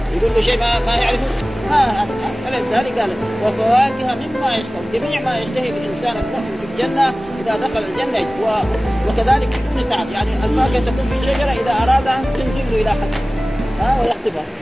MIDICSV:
0, 0, Header, 1, 8, 480
1, 0, Start_track
1, 0, Key_signature, 0, "minor"
1, 0, Tempo, 451128
1, 1500, Time_signature, 4, 2, 24, 8
1, 14987, End_track
2, 0, Start_track
2, 0, Title_t, "Ambient pad"
2, 0, Program_c, 0, 92
2, 9181, Note_on_c, 0, 79, 79
2, 9181, Note_on_c, 0, 81, 78
2, 9181, Note_on_c, 0, 88, 94
2, 9182, Note_on_c, 0, 60, 84
2, 11082, Note_off_c, 0, 88, 0
2, 11101, Note_on_c, 0, 86, 90
2, 12982, Note_off_c, 0, 79, 0
2, 12983, Note_off_c, 0, 60, 0
2, 13001, Note_off_c, 0, 86, 0
2, 13020, Note_on_c, 0, 76, 80
2, 13021, Note_on_c, 0, 74, 83
2, 13021, Note_on_c, 0, 88, 92
2, 14898, Note_off_c, 0, 81, 0
2, 14921, Note_off_c, 0, 76, 0
2, 14987, Note_off_c, 0, 74, 0
2, 14987, Note_off_c, 0, 88, 0
2, 14987, End_track
3, 0, Start_track
3, 0, Title_t, "Grand piano"
3, 0, Program_c, 1, 0
3, 0, Note_on_c, 1, 67, 71
3, 273, Note_off_c, 1, 67, 0
3, 299, Note_on_c, 1, 69, 78
3, 751, Note_off_c, 1, 69, 0
3, 774, Note_on_c, 1, 71, 91
3, 976, Note_off_c, 1, 71, 0
3, 1023, Note_on_c, 1, 67, 92
3, 1473, Note_off_c, 1, 67, 0
3, 1499, Note_on_c, 1, 69, 80
3, 1699, Note_off_c, 1, 69, 0
3, 1733, Note_on_c, 1, 67, 90
3, 2188, Note_off_c, 1, 67, 0
3, 2227, Note_on_c, 1, 69, 87
3, 2675, Note_off_c, 1, 69, 0
3, 2703, Note_on_c, 1, 71, 85
3, 3379, Note_off_c, 1, 71, 0
3, 3424, Note_on_c, 1, 69, 93
3, 3622, Note_off_c, 1, 69, 0
3, 3655, Note_on_c, 1, 71, 79
3, 4109, Note_off_c, 1, 71, 0
3, 4143, Note_on_c, 1, 72, 85
3, 4593, Note_off_c, 1, 72, 0
3, 4624, Note_on_c, 1, 72, 91
3, 5300, Note_off_c, 1, 72, 0
3, 5343, Note_on_c, 1, 74, 100
3, 5541, Note_off_c, 1, 74, 0
3, 5576, Note_on_c, 1, 72, 80
3, 6029, Note_off_c, 1, 72, 0
3, 6065, Note_on_c, 1, 74, 80
3, 6514, Note_off_c, 1, 74, 0
3, 6546, Note_on_c, 1, 76, 77
3, 7221, Note_off_c, 1, 76, 0
3, 7262, Note_on_c, 1, 64, 100
3, 7461, Note_off_c, 1, 64, 0
3, 7502, Note_on_c, 1, 67, 73
3, 7953, Note_off_c, 1, 67, 0
3, 7979, Note_on_c, 1, 69, 85
3, 8431, Note_off_c, 1, 69, 0
3, 8455, Note_on_c, 1, 71, 91
3, 8656, Note_off_c, 1, 71, 0
3, 8702, Note_on_c, 1, 67, 95
3, 9153, Note_off_c, 1, 67, 0
3, 9179, Note_on_c, 1, 69, 80
3, 9379, Note_off_c, 1, 69, 0
3, 9414, Note_on_c, 1, 67, 93
3, 9868, Note_off_c, 1, 67, 0
3, 9907, Note_on_c, 1, 69, 87
3, 10355, Note_off_c, 1, 69, 0
3, 10383, Note_on_c, 1, 71, 84
3, 11059, Note_off_c, 1, 71, 0
3, 11103, Note_on_c, 1, 69, 93
3, 11301, Note_off_c, 1, 69, 0
3, 11335, Note_on_c, 1, 71, 81
3, 11789, Note_off_c, 1, 71, 0
3, 11822, Note_on_c, 1, 72, 89
3, 12273, Note_off_c, 1, 72, 0
3, 12305, Note_on_c, 1, 72, 89
3, 12980, Note_off_c, 1, 72, 0
3, 13023, Note_on_c, 1, 74, 100
3, 13221, Note_off_c, 1, 74, 0
3, 13256, Note_on_c, 1, 72, 78
3, 13709, Note_off_c, 1, 72, 0
3, 13745, Note_on_c, 1, 74, 79
3, 14194, Note_off_c, 1, 74, 0
3, 14226, Note_on_c, 1, 76, 79
3, 14901, Note_off_c, 1, 76, 0
3, 14944, Note_on_c, 1, 64, 99
3, 14987, Note_off_c, 1, 64, 0
3, 14987, End_track
4, 0, Start_track
4, 0, Title_t, "Felt piano"
4, 0, Program_c, 2, 0
4, 1504, Note_on_c, 2, 45, 89
4, 1687, Control_c, 2, 64, 127
4, 1731, Note_on_c, 2, 55, 86
4, 1984, Note_on_c, 2, 57, 81
4, 2219, Note_on_c, 2, 60, 98
4, 2463, Note_on_c, 2, 64, 84
4, 2683, Note_off_c, 2, 60, 0
4, 2699, Note_on_c, 2, 60, 92
4, 2702, Note_off_c, 2, 45, 0
4, 2925, Note_off_c, 2, 57, 0
4, 2936, Note_off_c, 2, 55, 0
4, 2940, Note_on_c, 2, 57, 104
4, 3174, Note_on_c, 2, 55, 84
4, 3419, Note_on_c, 2, 45, 85
4, 3644, Note_off_c, 2, 55, 0
4, 3660, Note_on_c, 2, 55, 81
4, 3661, Note_off_c, 2, 64, 0
4, 3877, Note_off_c, 2, 57, 0
4, 3893, Note_on_c, 2, 57, 76
4, 3900, Note_off_c, 2, 60, 0
4, 4142, Note_on_c, 2, 60, 95
4, 4388, Note_on_c, 2, 64, 90
4, 4605, Note_off_c, 2, 60, 0
4, 4620, Note_off_c, 2, 45, 0
4, 4621, Note_on_c, 2, 60, 83
4, 4849, Note_off_c, 2, 57, 0
4, 4860, Note_off_c, 2, 55, 0
4, 4865, Note_on_c, 2, 57, 103
4, 5094, Note_on_c, 2, 55, 84
4, 5337, Note_off_c, 2, 55, 0
4, 5339, Note_on_c, 2, 50, 89
4, 5341, Note_off_c, 2, 60, 0
4, 5343, Note_off_c, 2, 57, 0
4, 5344, Note_off_c, 2, 64, 0
4, 5354, Control_c, 2, 64, 0
4, 5510, Control_c, 2, 64, 127
4, 5580, Note_on_c, 2, 53, 83
4, 5822, Note_on_c, 2, 57, 80
4, 6059, Note_on_c, 2, 62, 102
4, 6300, Note_on_c, 2, 64, 84
4, 6524, Note_off_c, 2, 62, 0
4, 6540, Note_off_c, 2, 50, 0
4, 6540, Note_on_c, 2, 62, 85
4, 6764, Note_off_c, 2, 57, 0
4, 6780, Note_off_c, 2, 53, 0
4, 6780, Note_on_c, 2, 57, 100
4, 7015, Note_on_c, 2, 53, 82
4, 7258, Note_off_c, 2, 53, 0
4, 7260, Note_off_c, 2, 57, 0
4, 7260, Note_off_c, 2, 62, 0
4, 7260, Note_off_c, 2, 64, 0
4, 7260, Note_on_c, 2, 52, 87
4, 7275, Control_c, 2, 64, 0
4, 7444, Control_c, 2, 64, 127
4, 7507, Note_on_c, 2, 55, 76
4, 7744, Note_on_c, 2, 59, 89
4, 7984, Note_on_c, 2, 62, 106
4, 8216, Note_on_c, 2, 64, 81
4, 8446, Note_off_c, 2, 62, 0
4, 8460, Note_off_c, 2, 52, 0
4, 8462, Note_on_c, 2, 62, 81
4, 8683, Note_off_c, 2, 59, 0
4, 8699, Note_on_c, 2, 59, 98
4, 8704, Note_off_c, 2, 55, 0
4, 8944, Note_on_c, 2, 55, 78
4, 9178, Note_off_c, 2, 64, 0
4, 9180, Note_off_c, 2, 59, 0
4, 9181, Note_off_c, 2, 62, 0
4, 9182, Note_off_c, 2, 55, 0
4, 9185, Note_on_c, 2, 45, 90
4, 9196, Control_c, 2, 64, 0
4, 9365, Control_c, 2, 64, 127
4, 9412, Note_on_c, 2, 55, 87
4, 9664, Note_on_c, 2, 57, 84
4, 9899, Note_on_c, 2, 60, 98
4, 10143, Note_on_c, 2, 64, 79
4, 10364, Note_off_c, 2, 60, 0
4, 10380, Note_on_c, 2, 60, 93
4, 10383, Note_off_c, 2, 45, 0
4, 10606, Note_off_c, 2, 57, 0
4, 10616, Note_off_c, 2, 55, 0
4, 10622, Note_on_c, 2, 57, 98
4, 10855, Note_on_c, 2, 55, 82
4, 11101, Note_on_c, 2, 45, 89
4, 11325, Note_off_c, 2, 55, 0
4, 11341, Note_on_c, 2, 55, 82
4, 11342, Note_off_c, 2, 64, 0
4, 11559, Note_off_c, 2, 57, 0
4, 11575, Note_on_c, 2, 57, 75
4, 11580, Note_off_c, 2, 60, 0
4, 11824, Note_on_c, 2, 60, 98
4, 12069, Note_on_c, 2, 64, 88
4, 12286, Note_off_c, 2, 60, 0
4, 12301, Note_off_c, 2, 45, 0
4, 12302, Note_on_c, 2, 60, 84
4, 12529, Note_off_c, 2, 57, 0
4, 12541, Note_off_c, 2, 55, 0
4, 12545, Note_on_c, 2, 57, 97
4, 12775, Note_on_c, 2, 55, 80
4, 13018, Note_off_c, 2, 55, 0
4, 13020, Note_on_c, 2, 50, 88
4, 13021, Note_off_c, 2, 60, 0
4, 13023, Note_off_c, 2, 57, 0
4, 13025, Note_off_c, 2, 64, 0
4, 13034, Control_c, 2, 64, 0
4, 13242, Control_c, 2, 64, 127
4, 13262, Note_on_c, 2, 53, 81
4, 13503, Note_on_c, 2, 57, 79
4, 13740, Note_on_c, 2, 62, 101
4, 13981, Note_on_c, 2, 64, 88
4, 14206, Note_off_c, 2, 62, 0
4, 14220, Note_off_c, 2, 50, 0
4, 14222, Note_on_c, 2, 62, 85
4, 14444, Note_off_c, 2, 57, 0
4, 14460, Note_on_c, 2, 57, 102
4, 14461, Note_off_c, 2, 53, 0
4, 14696, Note_on_c, 2, 53, 82
4, 14938, Note_off_c, 2, 53, 0
4, 14940, Note_off_c, 2, 57, 0
4, 14940, Note_on_c, 2, 52, 85
4, 14941, Note_off_c, 2, 62, 0
4, 14941, Note_off_c, 2, 64, 0
4, 14953, Control_c, 2, 64, 0
4, 14987, Note_off_c, 2, 52, 0
4, 14987, End_track
5, 0, Start_track
5, 0, Title_t, "808-style bass"
5, 0, Program_c, 3, 38
5, 0, Note_on_c, 3, 28, 105
5, 281, Note_off_c, 3, 28, 0
5, 300, Note_on_c, 3, 28, 103
5, 761, Note_off_c, 3, 28, 0
5, 780, Note_on_c, 3, 28, 105
5, 1011, Note_off_c, 3, 28, 0
5, 1020, Note_on_c, 3, 28, 107
5, 1481, Note_off_c, 3, 28, 0
5, 9181, Note_on_c, 3, 33, 113
5, 9411, Note_off_c, 3, 33, 0
5, 9421, Note_on_c, 3, 33, 108
5, 9881, Note_off_c, 3, 33, 0
5, 9901, Note_on_c, 3, 33, 106
5, 10477, Note_off_c, 3, 33, 0
5, 10861, Note_on_c, 3, 33, 103
5, 11321, Note_off_c, 3, 33, 0
5, 11341, Note_on_c, 3, 33, 111
5, 11801, Note_off_c, 3, 33, 0
5, 11821, Note_on_c, 3, 33, 107
5, 12281, Note_off_c, 3, 33, 0
5, 12541, Note_on_c, 3, 36, 106
5, 12771, Note_off_c, 3, 36, 0
5, 13020, Note_on_c, 3, 26, 117
5, 13251, Note_off_c, 3, 26, 0
5, 13261, Note_on_c, 3, 26, 111
5, 13721, Note_off_c, 3, 26, 0
5, 13740, Note_on_c, 3, 26, 110
5, 14662, Note_off_c, 3, 26, 0
5, 14700, Note_on_c, 3, 28, 104
5, 14931, Note_off_c, 3, 28, 0
5, 14987, End_track
6, 0, Start_track
6, 0, Title_t, "Impact"
6, 0, Program_c, 4, 103
6, 1500, Note_on_c, 4, 60, 91
6, 3420, Note_off_c, 4, 60, 0
6, 14987, End_track
7, 0, Start_track
7, 0, Title_t, "Reverse cymbal"
7, 0, Program_c, 5, 119
7, 540, Note_on_c, 5, 60, 86
7, 1500, Note_off_c, 5, 60, 0
7, 14987, End_track
8, 0, Start_track
8, 0, Title_t, "Drums"
8, 60, Note_on_c, 9, 42, 82
8, 166, Note_off_c, 9, 42, 0
8, 299, Note_on_c, 9, 46, 50
8, 405, Note_off_c, 9, 46, 0
8, 540, Note_on_c, 9, 42, 69
8, 541, Note_on_c, 9, 39, 117
8, 646, Note_off_c, 9, 42, 0
8, 647, Note_off_c, 9, 39, 0
8, 780, Note_on_c, 9, 42, 43
8, 840, Note_off_c, 9, 42, 0
8, 840, Note_on_c, 9, 42, 49
8, 900, Note_off_c, 9, 42, 0
8, 900, Note_on_c, 9, 42, 62
8, 959, Note_off_c, 9, 42, 0
8, 959, Note_on_c, 9, 42, 71
8, 1020, Note_off_c, 9, 42, 0
8, 1020, Note_on_c, 9, 42, 90
8, 1126, Note_off_c, 9, 42, 0
8, 1140, Note_on_c, 9, 39, 96
8, 1246, Note_off_c, 9, 39, 0
8, 1258, Note_on_c, 9, 42, 77
8, 1364, Note_off_c, 9, 42, 0
8, 9180, Note_on_c, 9, 42, 88
8, 9287, Note_off_c, 9, 42, 0
8, 9300, Note_on_c, 9, 37, 97
8, 9406, Note_off_c, 9, 37, 0
8, 9660, Note_on_c, 9, 42, 85
8, 9740, Note_off_c, 9, 42, 0
8, 9740, Note_on_c, 9, 42, 67
8, 9821, Note_off_c, 9, 42, 0
8, 9821, Note_on_c, 9, 42, 49
8, 9899, Note_off_c, 9, 42, 0
8, 9899, Note_on_c, 9, 42, 73
8, 10006, Note_off_c, 9, 42, 0
8, 10140, Note_on_c, 9, 42, 72
8, 10141, Note_on_c, 9, 39, 117
8, 10247, Note_off_c, 9, 39, 0
8, 10247, Note_off_c, 9, 42, 0
8, 10380, Note_on_c, 9, 42, 71
8, 10460, Note_off_c, 9, 42, 0
8, 10460, Note_on_c, 9, 42, 57
8, 10540, Note_off_c, 9, 42, 0
8, 10540, Note_on_c, 9, 42, 43
8, 10620, Note_off_c, 9, 42, 0
8, 10620, Note_on_c, 9, 42, 93
8, 10727, Note_off_c, 9, 42, 0
8, 10858, Note_on_c, 9, 42, 73
8, 10965, Note_off_c, 9, 42, 0
8, 11100, Note_on_c, 9, 42, 90
8, 11206, Note_off_c, 9, 42, 0
8, 11580, Note_on_c, 9, 42, 83
8, 11686, Note_off_c, 9, 42, 0
8, 11819, Note_on_c, 9, 46, 53
8, 11925, Note_off_c, 9, 46, 0
8, 11939, Note_on_c, 9, 37, 70
8, 12046, Note_off_c, 9, 37, 0
8, 12060, Note_on_c, 9, 42, 74
8, 12061, Note_on_c, 9, 39, 119
8, 12166, Note_off_c, 9, 42, 0
8, 12167, Note_off_c, 9, 39, 0
8, 12302, Note_on_c, 9, 42, 70
8, 12408, Note_off_c, 9, 42, 0
8, 12541, Note_on_c, 9, 42, 93
8, 12647, Note_off_c, 9, 42, 0
8, 12778, Note_on_c, 9, 42, 78
8, 12885, Note_off_c, 9, 42, 0
8, 13020, Note_on_c, 9, 42, 90
8, 13126, Note_off_c, 9, 42, 0
8, 13140, Note_on_c, 9, 37, 98
8, 13246, Note_off_c, 9, 37, 0
8, 13500, Note_on_c, 9, 42, 85
8, 13580, Note_off_c, 9, 42, 0
8, 13580, Note_on_c, 9, 42, 69
8, 13660, Note_off_c, 9, 42, 0
8, 13660, Note_on_c, 9, 42, 51
8, 13739, Note_off_c, 9, 42, 0
8, 13739, Note_on_c, 9, 42, 75
8, 13845, Note_off_c, 9, 42, 0
8, 13980, Note_on_c, 9, 42, 74
8, 13981, Note_on_c, 9, 39, 113
8, 14086, Note_off_c, 9, 42, 0
8, 14087, Note_off_c, 9, 39, 0
8, 14220, Note_on_c, 9, 42, 70
8, 14300, Note_off_c, 9, 42, 0
8, 14300, Note_on_c, 9, 42, 55
8, 14380, Note_off_c, 9, 42, 0
8, 14380, Note_on_c, 9, 42, 43
8, 14460, Note_off_c, 9, 42, 0
8, 14460, Note_on_c, 9, 42, 90
8, 14567, Note_off_c, 9, 42, 0
8, 14698, Note_on_c, 9, 42, 74
8, 14805, Note_off_c, 9, 42, 0
8, 14940, Note_on_c, 9, 42, 91
8, 14987, Note_off_c, 9, 42, 0
8, 14987, End_track
0, 0, End_of_file